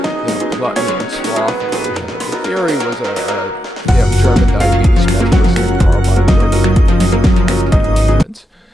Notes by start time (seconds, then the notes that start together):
Already playing: F#3
0.04 G#1 B2 D#3 F#3 G#3 B3 D#4 F#4 G#4 D#5, kick, snare, closed hi-hat
0.16 F#3 B3 D#4 G#4
0.28 snare, open hi-hat, high conga, low conga
0.40 F#3 B3 D#4 G#4, closed hi-hat, high woodblock
0.52 F#3 G#3 B3 D#4 G#4, kick, snare, closed hi-hat
0.64 G#3
0.76 F#3 B3 C#4 D#4 G#4 C#5, snare, open hi-hat, low conga
0.88 F#3, closed hi-hat, high woodblock
1.00 F#3 B3 D#4 F#4, kick, snare, closed hi-hat
1.12 D#3 F#3 B3 D#4 G#4
1.23 F#3, snare, open hi-hat, high woodblock
1.36 F#3 G#3 B3 D#4 G#4, closed hi-hat
1.48 F#3 B3 D#4 G#4 B4, kick, snare, closed hi-hat
1.60 D#3
1.72 F#3 B3 D#4 G#4, snare, open hi-hat, high woodblock
1.84 closed hi-hat
1.96 B1 D#3 F#3 B3 D#4 A#4, kick, snare, closed hi-hat
2.08 F#3 B3 D#4 A#4, snare
2.20 snare, open hi-hat, high conga, high woodblock
2.32 F#3 B3 D#4 A#4, snare, closed hi-hat
2.44 F#3 A#3 B3 D#4 A#4, kick, snare, closed hi-hat
2.56 A#3, snare, high woodblock
2.68 F#3 B3 D#4 A#4, snare, open hi-hat, high conga, low conga
2.80 F#3, snare, closed hi-hat
2.92 F#3 B3 D#4 G#4, kick, snare, closed hi-hat
3.04 D#3 F#3 B3 D#4 A#4, snare, high woodblock
3.16 F#3 B3 D#4 B4, snare, open hi-hat
3.28 F#3 A#3 B3 D#4 A#4, snare, closed hi-hat
3.64 snare
3.76 snare
3.88 F#1 C#3 F3 F#3 A#3 C#4 F4 F#4 A#4 F#5, kick, closed hi-hat, crash, sub drop
4.00 F#3 C#4 F4 A#4, closed hi-hat
4.12 open hi-hat
4.24 F#3 C#4 F4 A#4, closed hi-hat
4.36 A#3 C#4 F4 A#4, kick, snare, closed hi-hat
4.48 A#3, closed hi-hat
4.60 F#3 C#4 F4 A#4 F5, open hi-hat
4.72 F#3, closed hi-hat
4.84 F#3 C#4 F4 G#4, kick, closed hi-hat
4.96 F3 F#3 C#4 F4 A#4, closed hi-hat
5.08 F#3, finger snap, open hi-hat
5.20 F#3 A#3 C#4 F4 A#4, closed hi-hat
5.32 F#3 C#4 F4 F#4 A#4 F#5, kick, snare, closed hi-hat
5.44 F3, snare, closed hi-hat
5.56 F#3 C#4 F4 A#4, finger snap, open hi-hat
5.68 closed hi-hat
5.80 F#1 F3 F#3 C#4 F4 F#4 A#4, kick, closed hi-hat
5.92 F#3 C#4 F4 A#4, closed hi-hat
6.04 open hi-hat
6.16 F#3 C#4 F4 A#4, closed hi-hat
6.28 F#3 A#3 C#4 D#4 F4 A#4 D#5, kick, snare, closed hi-hat
6.40 A#3, closed hi-hat
6.52 F#3 C#4 F4 A#4, open hi-hat
6.64 F#3, finger snap, closed hi-hat
6.76 F#3 C#4 F4 G#4, kick, closed hi-hat
6.88 F3 F#3 C#4 F4 A#4, closed hi-hat
7.00 F#3, snare, open hi-hat
7.12 F#3 A#3 C#4 F4 A#4, closed hi-hat
7.24 F#3 C#4 F4 A#4, kick, snare, closed hi-hat
7.36 F3, closed hi-hat
7.48 F#3 C#4 F4 A#4, finger snap, open hi-hat
7.60 closed hi-hat
7.72 G#1 D#3 F#3 G#3 B3 D#4 F#4 G#4 D#5, kick, closed hi-hat
7.84 F#3 B3 D#4 G#4, closed hi-hat
7.96 open hi-hat
8.08 F#3 B3 D#4 G#4, closed hi-hat